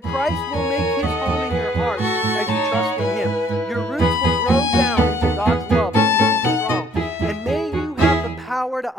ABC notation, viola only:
X:1
M:2/4
L:1/8
Q:1/4=122
K:E
V:1 name="Viola"
z2 c2 | d2 B2 | A2 c2 | B3 z |
B, B, ^A, A, | B, B, B, B, | C C D D | E E G F |
E z3 |]